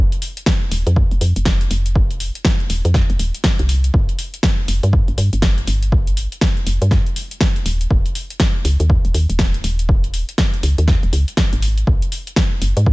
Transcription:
0.12 closed hi-hat
0.22 open hi-hat
0.37 closed hi-hat
0.46 kick, snare
0.71 D#1, open hi-hat
0.87 F2, closed hi-hat
0.96 kick
1.11 F1, closed hi-hat
1.21 F2, open hi-hat
1.36 F1, closed hi-hat
1.45 kick, snare
1.61 closed hi-hat
1.71 F1, open hi-hat
1.86 closed hi-hat
1.95 kick
2.11 closed hi-hat
2.20 open hi-hat
2.35 closed hi-hat
2.45 kick, snare
2.60 closed hi-hat
2.70 D#1, open hi-hat
2.85 F2, closed hi-hat
2.94 kick, snare
3.10 F1, closed hi-hat
3.19 D#1, open hi-hat
3.35 closed hi-hat
3.44 kick, snare
3.59 C2, closed hi-hat
3.69 open hi-hat
3.84 closed hi-hat
3.94 G1, kick
4.09 closed hi-hat
4.19 open hi-hat
4.34 closed hi-hat
4.43 kick, snare
4.68 F1, open hi-hat
4.83 G2, closed hi-hat
4.93 kick
5.08 G1, closed hi-hat
5.18 G2, open hi-hat
5.33 G1, closed hi-hat
5.42 kick, snare
5.58 closed hi-hat
5.67 G1, open hi-hat
5.83 closed hi-hat
5.92 kick
6.07 closed hi-hat
6.17 open hi-hat
6.32 closed hi-hat
6.41 kick, snare
6.57 closed hi-hat
6.67 F1, open hi-hat
6.82 G2, closed hi-hat
6.91 kick, snare
7.06 closed hi-hat
7.16 open hi-hat
7.31 closed hi-hat
7.41 kick, snare
7.56 closed hi-hat
7.66 D#1, open hi-hat
7.81 closed hi-hat
7.91 D#1, kick
8.06 closed hi-hat
8.15 open hi-hat
8.30 closed hi-hat
8.40 kick, snare
8.65 C#2, open hi-hat
8.80 D#2, closed hi-hat
8.90 kick
9.05 D#1, closed hi-hat
9.14 D#2, open hi-hat
9.30 D#1, closed hi-hat
9.39 kick, snare
9.54 closed hi-hat
9.64 D#1, open hi-hat
9.79 closed hi-hat
9.89 kick
10.04 closed hi-hat
10.14 open hi-hat
10.29 closed hi-hat
10.38 kick, snare
10.54 closed hi-hat
10.63 C#2, open hi-hat
10.78 D#2, closed hi-hat
10.88 kick, snare
11.03 D#1, closed hi-hat
11.13 C#2, open hi-hat
11.28 closed hi-hat
11.37 kick, snare
11.53 G#1, closed hi-hat
11.62 open hi-hat
11.78 closed hi-hat
11.87 G#1, kick
12.02 closed hi-hat
12.12 open hi-hat
12.27 closed hi-hat
12.36 kick, snare
12.62 F#1, open hi-hat
12.77 G#2, closed hi-hat
12.86 kick

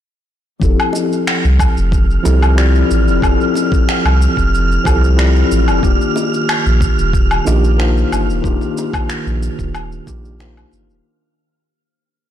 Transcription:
0.60 F1 F3 C4 E4 G4 F6, kick, shaker
0.64 A4
0.80 low woodblock, shaker
0.93 high bongo, shaker
1.12 shaker
1.27 finger snap, shaker
1.45 C2, shaker
1.59 kick, low woodblock, shaker
1.77 F1, shaker
1.92 kick, shaker
2.10 shaker
2.23 C2 F3 C4 E4 G4 A4, high bongo, shaker
2.42 low woodblock, shaker
2.56 F3 C4 E4 G4 D5, finger snap, shaker
2.75 shaker
2.91 A1, shaker
3.08 F1, shaker
3.20 F1 F3 C4 E4 G4, kick, low woodblock, shaker
3.24 A4
3.41 shaker
3.55 high bongo, shaker
3.72 kick, shaker
3.89 finger snap, shaker
4.05 C2, low woodblock, shaker
4.22 shaker
4.37 F1, kick, shaker
4.54 shaker
4.72 shaker
4.84 C2 F3 C4 E4 G4 A4, kick, low woodblock, shaker
5.04 shaker
5.16 F3 C4 E4 G4 D5, finger snap, shaker
5.36 shaker
5.52 A1, shaker
5.68 F1, low woodblock, shaker
5.81 D#1 D#3 A#3 D4 F4 G4, kick, shaker
6.01 shaker
6.16 high bongo, shaker
6.34 shaker
6.49 finger snap, low woodblock, shaker
6.66 A#1, shaker
6.81 kick, shaker
6.98 D#1, shaker
7.13 kick, shaker
7.31 low woodblock, shaker
7.45 A#1 D#3 A#3 D4 F4 G4, high bongo, shaker
7.64 shaker
7.77 D#3 A#3 D4 F4 C5, finger snap, shaker
7.97 shaker
8.12 G1, low woodblock, shaker
8.29 D#1, shaker
8.42 D#1 D#3 A#3 D4 F4 G4, kick, shaker
8.61 high bongo, shaker
8.78 high bongo, shaker
8.94 kick, low woodblock, shaker
9.10 finger snap, shaker
9.27 A#1, shaker
9.43 shaker
9.59 D#1, kick, shaker
9.75 low woodblock, shaker
9.92 shaker
10.07 A#1 D#3 A#3 D4 F4 G4, kick, shaker
10.25 shaker
10.39 D#3 A#3 D4 F4 C5, finger snap, shaker
10.57 low woodblock, shaker
10.73 G1, shaker
10.90 D#1, shaker

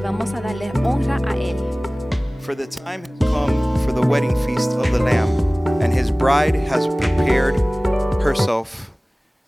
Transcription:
Already playing: G1 G3 F#4 A4 B4
0.21 cross-stick, shaker
0.36 shaker
0.48 shaker
0.63 shaker
0.74 C2 C3 A3 D4, cross-stick, shaker
0.78 D5
0.83 E4
0.91 shaker
1.03 shaker
1.18 shaker
1.30 cross-stick, shaker
1.45 shaker
1.58 shaker
1.72 shaker
1.84 cross-stick, shaker
2.00 shaker
2.12 kick, snare
3.20 B1 B2 A3 D#4 C5, kick, crash, shaker
3.36 shaker
3.47 B1 B2 A3 D#4 A4, cross-stick, shaker
3.63 shaker
3.76 kick, shaker
3.90 shaker
4.02 B2 A3 D#4 A4, cross-stick, shaker
4.11 B4
4.18 shaker
4.30 kick, shaker
4.56 B2 A3 D#4 B4, cross-stick, shaker
4.72 shaker
4.84 B1, kick, clap, shaker
4.99 B2 A3 D#4 C5, shaker
5.11 E2 E3 D4 F#4 G4, cross-stick, open hi-hat, shaker
5.27 D2, shaker
5.39 E2, kick, shaker
5.54 shaker
5.65 E3 D4 F#4 G4, cross-stick, shaker
5.81 E2, shaker
5.94 kick, shaker
6.08 B1, shaker
6.20 E3 D4 F#4 G4, cross-stick, shaker
6.36 D2, shaker
6.48 kick, shaker
6.75 E3 D4 F#4 A4, cross-stick, shaker
6.90 shaker
7.03 E2, kick, clap, shaker
7.17 E3 D4 F#4 A4, shaker
7.29 G1 G3 F#4 A4 B4, cross-stick, open hi-hat, shaker
7.45 shaker
7.57 G1, kick, shaker
7.73 shaker
7.84 G1 G3 F#4 A4 C#5, cross-stick, shaker
7.93 D5
7.99 shaker
8.12 kick, shaker
8.26 shaker
8.38 G2 G3 F#4 A4 B4, cross-stick, shaker

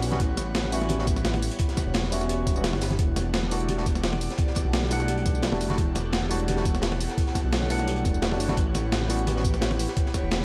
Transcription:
Already playing: G3 B4 C#5 F#5
0.02 B1, closed hi-hat, open hi-hat, tambourine
0.11 G3 B3 C#4 F#4, snare, closed hi-hat, high conga
0.20 A1 E4, kick, closed hi-hat
0.37 snare, closed hi-hat, tambourine, muted conga
0.55 snare, closed hi-hat
0.64 muted conga
0.72 G3 B3 C#4 F#4 E5, closed hi-hat, open hi-hat, tambourine
0.82 snare, closed hi-hat
0.89 G4, closed hi-hat, high conga
0.98 G3 B3 C#4 F#4, snare
1.07 B3, kick, closed hi-hat, tambourine
1.16 snare, tambourine
1.25 E4, snare, closed hi-hat
1.33 snare, closed hi-hat, high conga
1.42 open hi-hat, tambourine
1.51 closed hi-hat
1.59 E4, kick, closed hi-hat
1.68 snare, closed hi-hat
1.77 kick, snare, closed hi-hat, tambourine, muted conga, high conga
1.86 E1
1.94 snare, closed hi-hat
2.03 snare, muted conga
2.10 G3 B3 C#4 F#4 E5, closed hi-hat, open hi-hat, tambourine
2.21 snare, closed hi-hat, tambourine
2.29 G4, closed hi-hat
2.47 B3, kick, closed hi-hat, tambourine
2.55 G3 B3 C#4 F#4, tambourine
2.64 E4, snare, closed hi-hat
2.73 G1, snare, muted conga
2.81 snare, closed hi-hat, open hi-hat, tambourine
2.91 snare, closed hi-hat, high conga
2.99 E1 E4 G4 A4 D5 F#5, kick, closed hi-hat
3.16 snare, closed hi-hat, tambourine, muted conga
3.34 snare, closed hi-hat
3.43 muted conga
3.50 G3 A3 D4 E4 F#4, closed hi-hat, open hi-hat, tambourine
3.60 closed hi-hat
3.68 G4, closed hi-hat, high conga
3.77 G3 A3 D4 F#4, snare
3.86 B3, kick, closed hi-hat, tambourine
3.95 snare, tambourine
4.04 E4, snare, closed hi-hat
4.13 snare, closed hi-hat, high conga
4.21 closed hi-hat, open hi-hat, tambourine
4.30 snare, closed hi-hat
4.38 E4, kick, closed hi-hat
4.47 snare
4.55 kick, snare, closed hi-hat, tambourine, muted conga, high conga
4.65 B1
4.73 snare, closed hi-hat
4.83 snare, muted conga
4.89 G3 A3 D4 E4 F#5, closed hi-hat, open hi-hat, tambourine
5.00 snare, closed hi-hat, tambourine
5.08 G4, closed hi-hat
5.18 closed hi-hat
5.26 B3, kick, closed hi-hat, tambourine
5.35 tambourine
5.42 E4, snare, closed hi-hat
5.51 E1 G3 A3 D4 F#4, snare, muted conga
5.60 F#1, closed hi-hat, open hi-hat, tambourine
5.69 G3 A3 D4 F#4, snare, closed hi-hat, high conga
5.78 E1 E4 C#5, kick, closed hi-hat
5.95 snare, closed hi-hat, tambourine, muted conga
6.13 snare, closed hi-hat
6.22 muted conga
6.29 G3 A3 D4 E4 F#4, closed hi-hat, open hi-hat, tambourine
6.40 closed hi-hat
6.48 G4, closed hi-hat, high conga
6.56 G3 A3 D4 F#4, snare
6.65 B3, kick, closed hi-hat, tambourine
6.75 snare, tambourine
6.82 E4, snare, closed hi-hat
6.91 snare, closed hi-hat, high conga
7.00 closed hi-hat, open hi-hat, tambourine
7.09 snare, closed hi-hat
7.18 E4, kick, closed hi-hat
7.26 snare
7.35 kick, snare, closed hi-hat, tambourine, muted conga, high conga
7.44 B1
7.52 snare, closed hi-hat
7.61 snare, muted conga
7.68 G3 A3 D4 E4 F#5, closed hi-hat, open hi-hat, tambourine
7.79 snare, closed hi-hat, tambourine
7.88 G4, closed hi-hat
7.96 closed hi-hat
8.05 E1 E4, kick, closed hi-hat, tambourine, high conga
8.14 tambourine
8.22 E3, snare, closed hi-hat
8.31 G3 A3 D4 F#4, snare, muted conga
8.40 G1, closed hi-hat, open hi-hat, tambourine
8.48 G3 A3 D4 F#4, snare, closed hi-hat, high conga
8.57 A1 E4 G4 B4, kick, closed hi-hat
8.74 snare, closed hi-hat, tambourine, muted conga
8.92 snare, closed hi-hat
9.01 muted conga
9.08 G3 B3 C#4 E4 F#4, closed hi-hat, open hi-hat, tambourine
9.19 closed hi-hat
9.27 G4, closed hi-hat, high conga
9.35 G3 B3 C#4 F#4, snare
9.44 B3, kick, closed hi-hat, tambourine
9.54 snare, tambourine
9.61 E4, snare, closed hi-hat
9.71 snare, closed hi-hat, high conga
9.79 closed hi-hat, open hi-hat, tambourine
9.88 snare, closed hi-hat
9.97 E4, kick, closed hi-hat
10.06 snare
10.14 kick, snare, closed hi-hat, tambourine, muted conga, high conga
10.23 E1
10.31 snare, closed hi-hat
10.40 muted conga

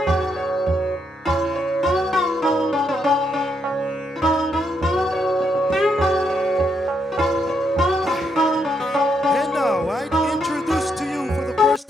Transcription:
Already playing: C#2 C#3
0.07 G#2 F#4, tabla tin, tabla ge
0.36 C#5
0.66 C#3 C#5, tabla tin, tabla ge
1.25 C#3 E4, tabla na, tabla ge
1.56 C#5, tabla te
1.83 F#4, tabla tin, tabla ge
1.89 C#2
2.13 E4
2.42 D#4, tabla na
2.50 G#2
2.73 C#4
2.89 B3
3.04 C#4, tabla na
3.11 C#3
3.33 C#4
3.64 tabla na
3.71 C#3
4.16 E4
4.22 D#4, tabla na, tabla ge
4.32 C#2
4.52 E4, tabla ge
4.82 F4, tabla tin, tabla ge
4.92 G#2
4.97 F#4
5.12 C#5
5.40 C#5, tabla te
5.53 C#3, tabla te
5.70 G#4, tabla ke
5.84 tabla te
5.98 F#4, tabla tin, tabla ge
6.13 C#3
6.30 C#5
6.58 C#5, tabla tin, tabla ge
6.74 C#2
6.88 tabla na
7.12 F#4
7.18 E4, tabla na, tabla ge
7.35 G#2
7.47 C#5, tabla te
7.76 F#4, tabla tin, tabla ge
7.94 C#3
8.06 E4, tabla na
8.22 tabla ke
8.36 D#4, tabla na
8.54 C#3
8.65 C#4
8.80 B3
8.94 C#4, tabla na
9.15 C#2
9.23 C#4
9.54 C#5, tabla te
9.68 tabla te
9.75 G#2
9.82 tabla ke
9.97 tabla te
10.11 D#4, tabla na, tabla ge
10.35 C#3
10.41 E4
10.70 F#4, tabla tin, tabla ge
10.95 C#3
11.29 tabla na, tabla ge
11.55 C#2 G#4
11.59 tabla te

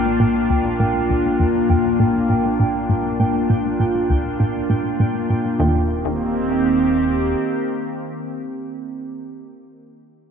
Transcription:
Already playing: A#1 A#2 A#3 D4 F4 G5
0.20 A#2
0.50 D2
0.80 A#2
1.10 D2
1.40 F2
1.70 F2
2.00 A#2
2.30 A#2
2.60 A#2
2.89 A2
3.20 A#2
3.50 A#2
3.80 A#2
4.10 D2
4.40 A#2
4.70 A#2
5.00 A#2
5.30 A#2
5.60 D#1 D#2 D#3
5.69 A#3
5.78 C4
5.87 G4

